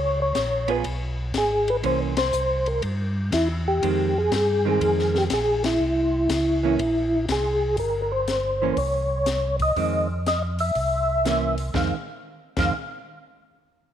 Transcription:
Already playing: tonewheel organ C#2 C#5
0.22 tonewheel organ C#5
0.35 tonewheel organ A#1, kick, snare, hi-hat pedal, ride
0.68 hollow-body jazz guitar B3 F4 G#4, tonewheel organ B4, ride
0.84 tonewheel organ B1, kick, ride
1.34 tonewheel organ G#1 G#4, kick, snare, hi-hat pedal, ride
1.68 tonewheel organ B4, ride
1.83 tonewheel organ C2 C5, hollow-body jazz guitar E3 A#3 C#4, kick, ride
2.17 tonewheel organ C5, snare, ride
2.33 tonewheel organ C2, hi-hat pedal
2.66 tonewheel organ A#4, ride
2.82 tonewheel organ G2, kick, ride
3.32 tonewheel organ E2 E4, kick, snare, hi-hat pedal, ride
3.68 tonewheel organ G4
3.82 tonewheel organ F2, hollow-body jazz guitar D#3 G#3 C4, kick, ride
4.18 tonewheel organ G#4
4.31 tonewheel organ G2, kick, snare, hi-hat pedal, ride
4.35 tonewheel organ G#4
4.65 hollow-body jazz guitar D#3 G#3 C4, tonewheel organ G#4
4.81 tonewheel organ F2, kick, ride
4.99 snare
5.15 tonewheel organ G4, snare
5.30 tonewheel organ A#1 G#4, kick, snare, hi-hat pedal, ride
5.64 tonewheel organ E4, snare, ride
5.80 tonewheel organ C2
6.29 tonewheel organ C#2, kick, snare, hi-hat pedal, ride
6.63 hollow-body jazz guitar E3 A#3 C#4
6.78 tonewheel organ A#1, kick, ride
7.28 tonewheel organ C2 G#4, kick, snare, hi-hat pedal, ride
7.77 tonewheel organ G1 A#4, kick, open hi-hat
8.02 tonewheel organ A#4
8.12 tonewheel organ C5
8.28 snare, closed hi-hat
8.62 hollow-body jazz guitar E3 A#3 C#4
8.73 tonewheel organ C2 C5, kick, open hi-hat
8.78 tonewheel organ C#5
9.26 snare, closed hi-hat
9.60 tonewheel organ D#5, kick, open hi-hat
9.76 tonewheel organ F2, hollow-body jazz guitar D#3 G#3 C4, kick, open hi-hat
10.26 tonewheel organ D#5, snare, closed hi-hat
10.59 tonewheel organ E5, open hi-hat
10.75 tonewheel organ C2, kick, open hi-hat
11.25 hollow-body jazz guitar E3 A#3 C#4, snare, closed hi-hat
11.58 open hi-hat
11.74 tonewheel organ F2 F5, hollow-body jazz guitar D#3 G#3 C4, kick, snare
12.57 tonewheel organ F2 F5, hollow-body jazz guitar D#3 G#3 C4, kick, snare, crash

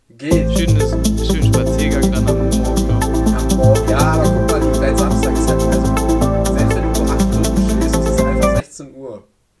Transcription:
0.31 sub bass A1, synth stab A2 E3 A3 C4 G4 C5, synth pluck A3, analog synth pad A3 C4 E4 G4, shaker
0.56 synth pluck G3, shaker
0.68 synth pluck A2, shaker
0.80 synth pluck A4, shaker
0.93 synth pluck E4
1.05 synth pluck A3, shaker
1.17 shaker
1.29 synth pluck G3, shaker
1.42 synth pluck A2, shaker
1.53 synth stab A2 E3 A3 C4 G4 C5, synth pluck A4, shaker
1.66 synth pluck E4, shaker
1.79 synth pluck A3, shaker
1.91 shaker
2.03 synth pluck G3, shaker
2.15 synth pluck A2, shaker
2.28 synth stab A2 E3 A3 C4 G4 D5, synth pluck A4, shaker
2.40 synth pluck E4
2.52 synth pluck A3, shaker
2.65 shaker
2.77 synth pluck G3, shaker
2.89 synth pluck A2
3.02 synth pluck A4, shaker
3.14 synth pluck E4, shaker
3.26 synth pluck A3, shaker
3.39 shaker
3.50 synth pluck G3, shaker
3.63 synth pluck A2, shaker
3.75 synth pluck A4, shaker
3.87 synth pluck E4, shaker
4.00 synth stab A2 E3 A3 C4 G4 C5, synth pluck A3, shaker
4.13 shaker
4.24 synth stab A2 E3 A3 C4 G4 C5, synth pluck G3, shaker
4.37 synth pluck A2
4.49 synth pluck A4, shaker
4.61 synth pluck E4, shaker
4.74 synth pluck A3, shaker
4.98 synth pluck G3, shaker
5.11 synth pluck A2, shaker
5.23 synth pluck A4, shaker
5.35 synth pluck E4, shaker
5.47 synth stab A2 E3 A3 C4 G4 C5, synth pluck A3, shaker
5.59 shaker
5.72 synth pluck G3, shaker
5.84 synth pluck A2, shaker
5.97 synth pluck A4, shaker
6.09 synth pluck E4, shaker
6.21 synth stab A2 E3 A3 C4 G4 D5, synth pluck A3, shaker
6.45 synth pluck G3, shaker
6.58 synth pluck A2, shaker
6.71 synth pluck A4, shaker
6.83 synth pluck E4
6.95 synth pluck A3, shaker
7.07 shaker
7.19 synth pluck G3, shaker
7.32 synth pluck A2, shaker
7.44 synth pluck A3, shaker
7.56 synth pluck G3, shaker
7.69 synth pluck A3, shaker
7.81 synth pluck E4, shaker
7.93 synth stab E3 A3 C4 G4 C5, synth pluck A3, shaker
8.06 synth pluck A4, shaker
8.18 sub bass A1, synth stab A2 F3 G3 C4 G4 C5, synth pluck A3, analog synth pad F4 G4, synth bell C5, soft synth lead C5, shaker
8.42 synth pluck G3, soft synth lead D5, synth bell D5, shaker
8.55 synth pluck A2, shaker

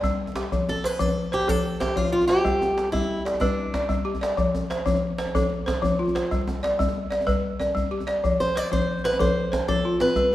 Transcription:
Already playing: balafon D5
0.03 balafon G3, djembe bass
0.27 djembe tone
0.35 balafon G4, djembe slap
0.44 djembe slap
0.52 balafon F3, djembe slap, djembe bass
0.69 steel-string acoustic guitar A4, djembe tone
0.84 steel-string acoustic guitar B4, balafon C5, djembe slap
0.99 balafon F3, steel-string acoustic guitar A4, djembe bass
1.08 djembe slap, djembe tone
1.25 djembe slap
1.32 steel-string acoustic guitar G4, balafon C5, djembe slap
1.41 djembe tone
1.48 balafon F3 A4, steel-string acoustic guitar A4, djembe bass
1.80 steel-string acoustic guitar G4, balafon C5, djembe slap, djembe tone
1.96 balafon F3, steel-string acoustic guitar F4, djembe bass
2.05 djembe slap
2.12 balafon F4, steel-string acoustic guitar F4
2.21 djembe tone
2.27 steel-string acoustic guitar G4, balafon C5, djembe slap
2.45 balafon G3, djembe slap, djembe bass
2.62 djembe tone
2.78 djembe slap
2.92 balafon G3, steel-string acoustic guitar E4, djembe bass
3.02 djembe slap, djembe tone
3.18 djembe slap
3.25 balafon D5, djembe slap
3.34 djembe tone
3.40 balafon G3 B4, steel-string acoustic guitar D4, djembe bass
3.74 balafon D5, djembe slap, djembe tone
3.89 balafon G3, djembe bass
3.98 djembe slap
4.05 balafon G4
4.15 djembe tone
4.21 balafon D5, djembe slap
4.37 balafon F3, djembe slap, djembe bass
4.55 djembe tone
4.70 balafon C5, djembe slap
4.86 balafon F3, djembe bass
4.95 djembe slap, djembe tone
5.11 djembe slap
5.18 balafon C5, djembe slap
5.27 djembe tone
5.35 balafon F3 A4, djembe bass
5.66 balafon C5, djembe slap, djembe tone
5.82 balafon F3, djembe bass
5.92 djembe slap
5.99 balafon F4
6.08 djembe tone
6.15 balafon C5, djembe slap
6.31 balafon G3, djembe slap, djembe bass
6.48 djembe tone
6.63 balafon D5, djembe slap
6.73 djembe slap
6.79 balafon G3, djembe bass
6.88 djembe tone
6.96 djembe slap
7.11 balafon D5, djembe slap
7.21 djembe tone
7.27 balafon G3 B4, djembe slap, djembe bass
7.60 balafon D5, djembe tone
7.75 balafon G3, djembe bass
7.91 balafon G4, djembe slap
8.00 djembe slap, djembe tone
8.07 balafon D5, djembe slap
8.24 balafon F3, djembe slap, djembe bass
8.40 steel-string acoustic guitar C5, djembe tone
8.56 balafon C5, steel-string acoustic guitar D5, djembe slap
8.72 balafon F3, steel-string acoustic guitar C5, djembe bass
8.81 djembe slap, djembe tone
8.97 djembe slap
9.04 steel-string acoustic guitar B4, balafon C5, djembe slap
9.13 djembe tone
9.19 balafon F3 A4, steel-string acoustic guitar C5, djembe bass
9.52 balafon C5, djembe slap, djembe tone
9.68 balafon F3, steel-string acoustic guitar A4, djembe bass
9.76 djembe slap
9.85 balafon F4
10.00 balafon C4, steel-string acoustic guitar B4, djembe slap
10.16 balafon G3, djembe slap, djembe bass

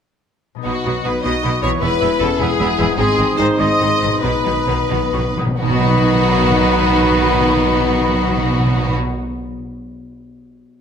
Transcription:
0.55 harp B2 B3 D#4
0.61 violin section B3 D#4 F#4, french horn section B3, viola section B3, harp B4
0.65 double bass section B1, cello section B2, viola section F#3, clarinet B3, french horn section D#4, trumpet F#4, oboe D#5, flute B5
0.84 double bass section B1, cello section B2, viola section F#3 B3, violin section B3 D#4, oboe D#5, flute B5
1.04 double bass section B1, cello section B2, viola section F#3 B3, violin section B3 D#4 B4, clarinet D#4, trumpet B4, oboe D#5, flute B5
1.23 double bass section B1, cello section B2, viola section F#3 B3, violin section B3 D#4 D#5, clarinet F#4, trumpet D#5, oboe D#5, flute B5
1.43 double bass section B1, cello section B2, viola section F#3 B3, violin section B3 D#4, oboe D#5, flute B5
1.61 double bass section B1, cello section B2, viola section F#3 B3, violin section B3 D#4 C#5, clarinet E4, trumpet C#5, oboe D#5, flute B5
1.65 harp E2
1.70 harp B3
1.74 harp E4
1.79 double bass section E1, cello section E2, viola section E3 G#3, violin section B3 E4 B4, harp B4, trumpet B4, oboe E5, flute B5
1.83 clarinet E4, french horn section E4
2.01 double bass section E1, cello section E2, viola section E3 G#3, violin section B3 E4, oboe E5, flute B5
2.20 double bass section E1, cello section E2, viola section E3 G#3, violin section B3 E4 A4, clarinet C#4, trumpet A4, oboe E5, flute B5
2.39 double bass section E1, cello section E2, viola section E3 G#3, violin section B3 E4 G#4, clarinet B3, trumpet G#4, oboe E5, flute B5
2.60 double bass section E1, cello section E2, viola section E3 G#3, violin section B3 E4, oboe E5, flute B5
2.78 double bass section E1, cello section E2, harp G#2, viola section E3 G#3, violin section B3 E4, oboe E5, flute B5
2.84 harp C4
2.89 harp D#4
2.93 violin section C4 D#4, harp G#4
2.97 double bass section G#1, cello section G#2, viola section D#3 G#3, french horn section C4 D#4, clarinet C4, violin section G#4, trumpet G#4, oboe D#5, flute C6
3.17 double bass section G#1, cello section G#2, viola section D#3 G#3, violin section C4 D#4
3.37 double bass section G#1, cello section G#2, viola section D#3 G#3, violin section C4 D#4 C5, clarinet D#4, trumpet C5
3.58 double bass section G#1, cello section G#2, viola section D#3 G#3, violin section C4 D#4 D#5, clarinet G#4, oboe D#5, trumpet D#5, flute C6
3.80 double bass section G#1, cello section G#2, viola section D#3 G#3, violin section C4 D#4
4.00 double bass section G#1, cello section G#2, viola section D#3 G#3, violin section C4 D#4
4.04 harp B2
4.09 harp B3
4.13 harp D#4
4.18 harp F#4
4.22 double bass section B1, cello section B2, viola section D#3 F#3, violin section B3 D#4 B4, french horn section B3, clarinet D#4, trumpet B4, oboe D#5, flute B5
4.40 timpani B2, violin section B3 D#4
4.45 double bass section B1, cello section B2, timpani B2, viola section D#3 F#3
4.57 timpani B2
4.65 double bass section B1, timpani B2, cello section B2, viola section D#3 F#3, violin section B3 D#4
4.75 timpani B2
4.83 timpani B2
4.90 double bass section B1, cello section B2, timpani B2, viola section D#3 F#3, violin section B3 D#4, flute B5
5.00 timpani B2
5.09 timpani B2, violin section B3
5.13 double bass section B1, cello section B2, viola section D#3 F#3, violin section D#4, flute C#6
5.19 timpani B2
5.28 timpani B2
5.37 double bass section B1, timpani B2, cello section B2, viola section D#3 F#3, violin section B3 D#4, flute D#6
5.47 timpani B2
5.60 double bass section B1, harp B2, cello section B2, timpani B2, viola section D#3 F#3, french horn section B3 D#4, violin section B3 D#4 F#4, clarinet D#4, trumpet B4, oboe D#5, flute B5
5.69 timpani B2, harp B3
5.76 timpani B2, harp D#4
5.83 timpani B2, harp F#4
5.90 timpani B2, harp D#5
6.00 timpani B2
6.07 timpani B2
6.15 timpani B2
6.22 timpani B2
6.29 timpani B2
6.36 timpani B2
6.44 timpani B2
6.51 timpani B2
6.59 timpani B2
6.67 timpani B2
6.74 timpani B2
6.82 timpani B2
6.90 timpani B2
6.97 timpani B2
7.04 timpani B2
7.12 timpani B2
7.19 timpani B2
7.27 timpani B2
7.34 timpani B2
7.41 timpani B2
7.50 timpani B2
7.57 timpani B2
7.64 timpani B2
7.72 timpani B2
7.79 timpani B2
7.87 timpani B2
7.94 timpani B2
8.01 timpani B2
8.09 timpani B2
8.16 timpani B2
8.23 timpani B2
8.31 timpani B2
8.38 timpani B2
8.45 timpani B2
8.52 timpani B2
8.60 timpani B2
8.67 timpani B2
8.74 timpani B2
8.81 timpani B2
8.89 timpani B2

